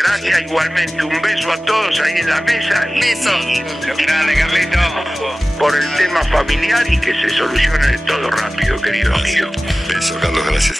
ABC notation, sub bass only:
X:1
M:4/4
L:1/16
Q:1/4=112
K:Em
V:1 name="Sub bass" clef=bass
z16 | z16 | E,,, z2 B,,, z4 G,,, z4 z E,,, z | E,,, z2 B,,, z4 E,,,2 B,,, z4 z |
E,,, z2 B,,, z4 G,,, z4 z E,,, z |]